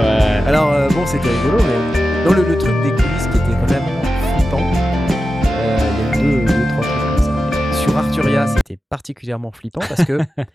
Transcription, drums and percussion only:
0, 0, Header, 1, 2, 480
1, 0, Start_track
1, 0, Tempo, 698487
1, 133, Time_signature, 4, 2, 24, 8
1, 5916, End_track
2, 0, Start_track
2, 0, Title_t, "Drums"
2, 15, Note_on_c, 9, 43, 92
2, 84, Note_off_c, 9, 43, 0
2, 134, Note_on_c, 9, 46, 58
2, 136, Note_on_c, 9, 36, 101
2, 142, Note_on_c, 9, 82, 86
2, 202, Note_off_c, 9, 46, 0
2, 205, Note_off_c, 9, 36, 0
2, 210, Note_off_c, 9, 82, 0
2, 385, Note_on_c, 9, 82, 65
2, 454, Note_off_c, 9, 82, 0
2, 499, Note_on_c, 9, 82, 24
2, 568, Note_off_c, 9, 82, 0
2, 614, Note_on_c, 9, 46, 55
2, 618, Note_on_c, 9, 82, 83
2, 621, Note_on_c, 9, 38, 100
2, 683, Note_off_c, 9, 46, 0
2, 686, Note_off_c, 9, 82, 0
2, 689, Note_off_c, 9, 38, 0
2, 855, Note_on_c, 9, 82, 69
2, 923, Note_off_c, 9, 82, 0
2, 986, Note_on_c, 9, 82, 25
2, 1055, Note_off_c, 9, 82, 0
2, 1093, Note_on_c, 9, 46, 51
2, 1094, Note_on_c, 9, 36, 101
2, 1098, Note_on_c, 9, 82, 85
2, 1162, Note_off_c, 9, 46, 0
2, 1163, Note_off_c, 9, 36, 0
2, 1167, Note_off_c, 9, 82, 0
2, 1338, Note_on_c, 9, 82, 68
2, 1407, Note_off_c, 9, 82, 0
2, 1463, Note_on_c, 9, 38, 32
2, 1532, Note_off_c, 9, 38, 0
2, 1573, Note_on_c, 9, 82, 94
2, 1575, Note_on_c, 9, 46, 52
2, 1581, Note_on_c, 9, 38, 101
2, 1642, Note_off_c, 9, 82, 0
2, 1643, Note_off_c, 9, 46, 0
2, 1650, Note_off_c, 9, 38, 0
2, 1811, Note_on_c, 9, 82, 70
2, 1880, Note_off_c, 9, 82, 0
2, 2051, Note_on_c, 9, 82, 79
2, 2057, Note_on_c, 9, 36, 99
2, 2060, Note_on_c, 9, 46, 51
2, 2119, Note_off_c, 9, 82, 0
2, 2125, Note_off_c, 9, 36, 0
2, 2129, Note_off_c, 9, 46, 0
2, 2296, Note_on_c, 9, 82, 66
2, 2297, Note_on_c, 9, 36, 73
2, 2365, Note_off_c, 9, 36, 0
2, 2365, Note_off_c, 9, 82, 0
2, 2411, Note_on_c, 9, 82, 25
2, 2480, Note_off_c, 9, 82, 0
2, 2530, Note_on_c, 9, 82, 89
2, 2539, Note_on_c, 9, 46, 53
2, 2545, Note_on_c, 9, 38, 102
2, 2598, Note_off_c, 9, 82, 0
2, 2608, Note_off_c, 9, 46, 0
2, 2614, Note_off_c, 9, 38, 0
2, 2776, Note_on_c, 9, 82, 65
2, 2844, Note_off_c, 9, 82, 0
2, 2896, Note_on_c, 9, 82, 25
2, 2965, Note_off_c, 9, 82, 0
2, 3016, Note_on_c, 9, 36, 103
2, 3016, Note_on_c, 9, 46, 52
2, 3018, Note_on_c, 9, 82, 90
2, 3084, Note_off_c, 9, 46, 0
2, 3085, Note_off_c, 9, 36, 0
2, 3086, Note_off_c, 9, 82, 0
2, 3257, Note_on_c, 9, 82, 69
2, 3326, Note_off_c, 9, 82, 0
2, 3384, Note_on_c, 9, 38, 33
2, 3453, Note_off_c, 9, 38, 0
2, 3494, Note_on_c, 9, 82, 90
2, 3496, Note_on_c, 9, 46, 60
2, 3502, Note_on_c, 9, 38, 109
2, 3563, Note_off_c, 9, 82, 0
2, 3565, Note_off_c, 9, 46, 0
2, 3571, Note_off_c, 9, 38, 0
2, 3736, Note_on_c, 9, 36, 102
2, 3736, Note_on_c, 9, 82, 73
2, 3805, Note_off_c, 9, 36, 0
2, 3805, Note_off_c, 9, 82, 0
2, 3978, Note_on_c, 9, 46, 60
2, 3978, Note_on_c, 9, 82, 83
2, 4046, Note_off_c, 9, 46, 0
2, 4046, Note_off_c, 9, 82, 0
2, 4217, Note_on_c, 9, 82, 71
2, 4286, Note_off_c, 9, 82, 0
2, 4339, Note_on_c, 9, 82, 25
2, 4408, Note_off_c, 9, 82, 0
2, 4452, Note_on_c, 9, 82, 85
2, 4455, Note_on_c, 9, 46, 58
2, 4462, Note_on_c, 9, 38, 104
2, 4521, Note_off_c, 9, 82, 0
2, 4524, Note_off_c, 9, 46, 0
2, 4530, Note_off_c, 9, 38, 0
2, 4691, Note_on_c, 9, 82, 66
2, 4760, Note_off_c, 9, 82, 0
2, 4804, Note_on_c, 9, 82, 26
2, 4873, Note_off_c, 9, 82, 0
2, 4931, Note_on_c, 9, 82, 92
2, 4933, Note_on_c, 9, 46, 56
2, 4936, Note_on_c, 9, 36, 101
2, 5000, Note_off_c, 9, 82, 0
2, 5002, Note_off_c, 9, 46, 0
2, 5005, Note_off_c, 9, 36, 0
2, 5174, Note_on_c, 9, 82, 74
2, 5242, Note_off_c, 9, 82, 0
2, 5301, Note_on_c, 9, 38, 34
2, 5370, Note_off_c, 9, 38, 0
2, 5413, Note_on_c, 9, 46, 55
2, 5415, Note_on_c, 9, 82, 92
2, 5419, Note_on_c, 9, 38, 103
2, 5482, Note_off_c, 9, 46, 0
2, 5484, Note_off_c, 9, 82, 0
2, 5488, Note_off_c, 9, 38, 0
2, 5652, Note_on_c, 9, 82, 71
2, 5721, Note_off_c, 9, 82, 0
2, 5893, Note_on_c, 9, 82, 84
2, 5895, Note_on_c, 9, 36, 101
2, 5895, Note_on_c, 9, 46, 52
2, 5916, Note_off_c, 9, 36, 0
2, 5916, Note_off_c, 9, 46, 0
2, 5916, Note_off_c, 9, 82, 0
2, 5916, End_track
0, 0, End_of_file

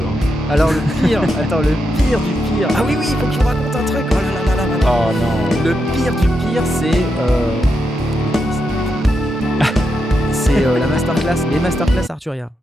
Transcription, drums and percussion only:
0, 0, Header, 1, 2, 480
1, 0, Start_track
1, 0, Key_signature, 2, "major"
1, 0, Tempo, 706714
1, 1352, Time_signature, 4, 2, 24, 8
1, 8203, End_track
2, 0, Start_track
2, 0, Title_t, "Drums"
2, 145, Note_on_c, 9, 42, 61
2, 147, Note_on_c, 9, 36, 80
2, 213, Note_off_c, 9, 42, 0
2, 215, Note_off_c, 9, 36, 0
2, 389, Note_on_c, 9, 36, 107
2, 389, Note_on_c, 9, 42, 87
2, 457, Note_off_c, 9, 36, 0
2, 457, Note_off_c, 9, 42, 0
2, 637, Note_on_c, 9, 42, 61
2, 705, Note_off_c, 9, 42, 0
2, 871, Note_on_c, 9, 42, 81
2, 872, Note_on_c, 9, 38, 107
2, 939, Note_off_c, 9, 42, 0
2, 940, Note_off_c, 9, 38, 0
2, 1112, Note_on_c, 9, 36, 79
2, 1112, Note_on_c, 9, 42, 66
2, 1179, Note_off_c, 9, 36, 0
2, 1180, Note_off_c, 9, 42, 0
2, 1352, Note_on_c, 9, 49, 118
2, 1354, Note_on_c, 9, 36, 112
2, 1420, Note_off_c, 9, 49, 0
2, 1422, Note_off_c, 9, 36, 0
2, 1599, Note_on_c, 9, 46, 56
2, 1667, Note_off_c, 9, 46, 0
2, 1831, Note_on_c, 9, 46, 82
2, 1832, Note_on_c, 9, 38, 115
2, 1899, Note_off_c, 9, 46, 0
2, 1900, Note_off_c, 9, 38, 0
2, 2070, Note_on_c, 9, 46, 60
2, 2138, Note_off_c, 9, 46, 0
2, 2308, Note_on_c, 9, 46, 83
2, 2313, Note_on_c, 9, 36, 108
2, 2376, Note_off_c, 9, 46, 0
2, 2381, Note_off_c, 9, 36, 0
2, 2557, Note_on_c, 9, 46, 63
2, 2625, Note_off_c, 9, 46, 0
2, 2793, Note_on_c, 9, 36, 86
2, 2793, Note_on_c, 9, 46, 90
2, 2794, Note_on_c, 9, 38, 125
2, 2861, Note_off_c, 9, 36, 0
2, 2861, Note_off_c, 9, 38, 0
2, 2861, Note_off_c, 9, 46, 0
2, 3033, Note_on_c, 9, 36, 95
2, 3038, Note_on_c, 9, 46, 73
2, 3101, Note_off_c, 9, 36, 0
2, 3106, Note_off_c, 9, 46, 0
2, 3269, Note_on_c, 9, 46, 95
2, 3272, Note_on_c, 9, 36, 110
2, 3337, Note_off_c, 9, 46, 0
2, 3340, Note_off_c, 9, 36, 0
2, 3510, Note_on_c, 9, 46, 60
2, 3577, Note_off_c, 9, 46, 0
2, 3743, Note_on_c, 9, 46, 78
2, 3744, Note_on_c, 9, 38, 109
2, 3811, Note_off_c, 9, 46, 0
2, 3812, Note_off_c, 9, 38, 0
2, 3993, Note_on_c, 9, 46, 67
2, 4060, Note_off_c, 9, 46, 0
2, 4223, Note_on_c, 9, 46, 79
2, 4227, Note_on_c, 9, 36, 114
2, 4291, Note_off_c, 9, 46, 0
2, 4295, Note_off_c, 9, 36, 0
2, 4476, Note_on_c, 9, 46, 65
2, 4544, Note_off_c, 9, 46, 0
2, 4704, Note_on_c, 9, 46, 85
2, 4705, Note_on_c, 9, 38, 119
2, 4707, Note_on_c, 9, 36, 79
2, 4772, Note_off_c, 9, 46, 0
2, 4773, Note_off_c, 9, 38, 0
2, 4775, Note_off_c, 9, 36, 0
2, 4945, Note_on_c, 9, 46, 70
2, 4946, Note_on_c, 9, 36, 96
2, 5013, Note_off_c, 9, 46, 0
2, 5014, Note_off_c, 9, 36, 0
2, 5185, Note_on_c, 9, 36, 109
2, 5185, Note_on_c, 9, 46, 84
2, 5253, Note_off_c, 9, 36, 0
2, 5253, Note_off_c, 9, 46, 0
2, 5423, Note_on_c, 9, 46, 57
2, 5491, Note_off_c, 9, 46, 0
2, 5666, Note_on_c, 9, 38, 125
2, 5666, Note_on_c, 9, 46, 79
2, 5734, Note_off_c, 9, 38, 0
2, 5734, Note_off_c, 9, 46, 0
2, 5791, Note_on_c, 9, 38, 35
2, 5859, Note_off_c, 9, 38, 0
2, 5904, Note_on_c, 9, 46, 62
2, 5972, Note_off_c, 9, 46, 0
2, 6146, Note_on_c, 9, 36, 109
2, 6146, Note_on_c, 9, 46, 73
2, 6214, Note_off_c, 9, 36, 0
2, 6214, Note_off_c, 9, 46, 0
2, 6270, Note_on_c, 9, 38, 29
2, 6338, Note_off_c, 9, 38, 0
2, 6392, Note_on_c, 9, 46, 55
2, 6460, Note_off_c, 9, 46, 0
2, 6627, Note_on_c, 9, 36, 77
2, 6630, Note_on_c, 9, 46, 83
2, 6631, Note_on_c, 9, 38, 114
2, 6695, Note_off_c, 9, 36, 0
2, 6698, Note_off_c, 9, 46, 0
2, 6699, Note_off_c, 9, 38, 0
2, 6865, Note_on_c, 9, 46, 71
2, 6866, Note_on_c, 9, 36, 97
2, 6933, Note_off_c, 9, 46, 0
2, 6934, Note_off_c, 9, 36, 0
2, 7107, Note_on_c, 9, 36, 113
2, 7107, Note_on_c, 9, 46, 83
2, 7175, Note_off_c, 9, 36, 0
2, 7175, Note_off_c, 9, 46, 0
2, 7347, Note_on_c, 9, 46, 58
2, 7415, Note_off_c, 9, 46, 0
2, 7585, Note_on_c, 9, 46, 88
2, 7586, Note_on_c, 9, 38, 104
2, 7653, Note_off_c, 9, 46, 0
2, 7654, Note_off_c, 9, 38, 0
2, 7828, Note_on_c, 9, 46, 68
2, 7896, Note_off_c, 9, 46, 0
2, 8067, Note_on_c, 9, 36, 121
2, 8067, Note_on_c, 9, 46, 81
2, 8134, Note_off_c, 9, 46, 0
2, 8135, Note_off_c, 9, 36, 0
2, 8203, End_track
0, 0, End_of_file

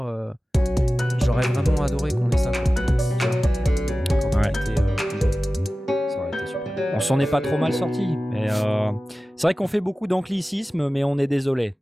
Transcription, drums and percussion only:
0, 0, Header, 1, 2, 480
1, 0, Start_track
1, 0, Key_signature, 2, "minor"
1, 0, Tempo, 444444
1, 590, Time_signature, 4, 2, 24, 8
1, 12342, End_track
2, 0, Start_track
2, 0, Title_t, "Drums"
2, 589, Note_on_c, 9, 36, 123
2, 589, Note_on_c, 9, 42, 75
2, 697, Note_off_c, 9, 36, 0
2, 697, Note_off_c, 9, 42, 0
2, 709, Note_on_c, 9, 42, 63
2, 817, Note_off_c, 9, 42, 0
2, 829, Note_on_c, 9, 36, 94
2, 829, Note_on_c, 9, 42, 73
2, 937, Note_off_c, 9, 36, 0
2, 937, Note_off_c, 9, 42, 0
2, 949, Note_on_c, 9, 42, 61
2, 1057, Note_off_c, 9, 42, 0
2, 1069, Note_on_c, 9, 42, 81
2, 1177, Note_off_c, 9, 42, 0
2, 1189, Note_on_c, 9, 42, 54
2, 1297, Note_off_c, 9, 42, 0
2, 1309, Note_on_c, 9, 36, 97
2, 1310, Note_on_c, 9, 42, 83
2, 1417, Note_off_c, 9, 36, 0
2, 1418, Note_off_c, 9, 42, 0
2, 1549, Note_on_c, 9, 39, 119
2, 1549, Note_on_c, 9, 42, 84
2, 1657, Note_off_c, 9, 39, 0
2, 1657, Note_off_c, 9, 42, 0
2, 1669, Note_on_c, 9, 42, 52
2, 1777, Note_off_c, 9, 42, 0
2, 1789, Note_on_c, 9, 36, 99
2, 1789, Note_on_c, 9, 42, 93
2, 1897, Note_off_c, 9, 36, 0
2, 1897, Note_off_c, 9, 42, 0
2, 1909, Note_on_c, 9, 42, 62
2, 2017, Note_off_c, 9, 42, 0
2, 2028, Note_on_c, 9, 42, 82
2, 2136, Note_off_c, 9, 42, 0
2, 2148, Note_on_c, 9, 42, 71
2, 2256, Note_off_c, 9, 42, 0
2, 2269, Note_on_c, 9, 42, 85
2, 2377, Note_off_c, 9, 42, 0
2, 2508, Note_on_c, 9, 42, 78
2, 2509, Note_on_c, 9, 36, 122
2, 2616, Note_off_c, 9, 42, 0
2, 2617, Note_off_c, 9, 36, 0
2, 2628, Note_on_c, 9, 42, 60
2, 2736, Note_off_c, 9, 42, 0
2, 2748, Note_on_c, 9, 42, 72
2, 2749, Note_on_c, 9, 39, 88
2, 2856, Note_off_c, 9, 42, 0
2, 2857, Note_off_c, 9, 39, 0
2, 2868, Note_on_c, 9, 36, 92
2, 2869, Note_on_c, 9, 42, 63
2, 2976, Note_off_c, 9, 36, 0
2, 2977, Note_off_c, 9, 42, 0
2, 2988, Note_on_c, 9, 42, 78
2, 3096, Note_off_c, 9, 42, 0
2, 3108, Note_on_c, 9, 42, 53
2, 3109, Note_on_c, 9, 36, 96
2, 3216, Note_off_c, 9, 42, 0
2, 3217, Note_off_c, 9, 36, 0
2, 3228, Note_on_c, 9, 46, 85
2, 3336, Note_off_c, 9, 46, 0
2, 3468, Note_on_c, 9, 39, 116
2, 3469, Note_on_c, 9, 42, 85
2, 3576, Note_off_c, 9, 39, 0
2, 3577, Note_off_c, 9, 42, 0
2, 3589, Note_on_c, 9, 42, 52
2, 3697, Note_off_c, 9, 42, 0
2, 3709, Note_on_c, 9, 36, 98
2, 3709, Note_on_c, 9, 42, 94
2, 3817, Note_off_c, 9, 36, 0
2, 3817, Note_off_c, 9, 42, 0
2, 3829, Note_on_c, 9, 42, 59
2, 3937, Note_off_c, 9, 42, 0
2, 3948, Note_on_c, 9, 42, 83
2, 3949, Note_on_c, 9, 36, 97
2, 4056, Note_off_c, 9, 42, 0
2, 4057, Note_off_c, 9, 36, 0
2, 4068, Note_on_c, 9, 42, 71
2, 4176, Note_off_c, 9, 42, 0
2, 4188, Note_on_c, 9, 42, 86
2, 4296, Note_off_c, 9, 42, 0
2, 4428, Note_on_c, 9, 42, 76
2, 4429, Note_on_c, 9, 36, 119
2, 4536, Note_off_c, 9, 42, 0
2, 4537, Note_off_c, 9, 36, 0
2, 4549, Note_on_c, 9, 42, 59
2, 4657, Note_off_c, 9, 42, 0
2, 4669, Note_on_c, 9, 36, 92
2, 4669, Note_on_c, 9, 42, 74
2, 4777, Note_off_c, 9, 36, 0
2, 4777, Note_off_c, 9, 42, 0
2, 4789, Note_on_c, 9, 42, 62
2, 4897, Note_off_c, 9, 42, 0
2, 4909, Note_on_c, 9, 42, 83
2, 5017, Note_off_c, 9, 42, 0
2, 5029, Note_on_c, 9, 42, 54
2, 5137, Note_off_c, 9, 42, 0
2, 5148, Note_on_c, 9, 36, 99
2, 5149, Note_on_c, 9, 42, 85
2, 5256, Note_off_c, 9, 36, 0
2, 5257, Note_off_c, 9, 42, 0
2, 5388, Note_on_c, 9, 39, 116
2, 5389, Note_on_c, 9, 42, 86
2, 5496, Note_off_c, 9, 39, 0
2, 5497, Note_off_c, 9, 42, 0
2, 5510, Note_on_c, 9, 42, 52
2, 5618, Note_off_c, 9, 42, 0
2, 5629, Note_on_c, 9, 36, 97
2, 5629, Note_on_c, 9, 42, 99
2, 5737, Note_off_c, 9, 36, 0
2, 5737, Note_off_c, 9, 42, 0
2, 5750, Note_on_c, 9, 42, 60
2, 5858, Note_off_c, 9, 42, 0
2, 5869, Note_on_c, 9, 42, 81
2, 5977, Note_off_c, 9, 42, 0
2, 5990, Note_on_c, 9, 42, 70
2, 6098, Note_off_c, 9, 42, 0
2, 6110, Note_on_c, 9, 42, 85
2, 6218, Note_off_c, 9, 42, 0
2, 12342, End_track
0, 0, End_of_file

